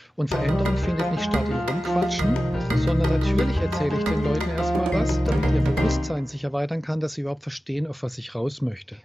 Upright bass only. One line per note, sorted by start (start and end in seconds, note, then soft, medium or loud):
0.31 0.79 C2 medium
0.82 1.30 F2 medium
1.33 2.13 D2 medium
2.18 2.50 C2 medium
2.52 2.69 A#1 medium
2.70 3.50 C2 medium
3.55 4.03 F2 medium
4.06 4.86 D2 medium
4.92 5.39 C2 medium
5.43 5.73 C2 medium
5.76 5.93 C2 medium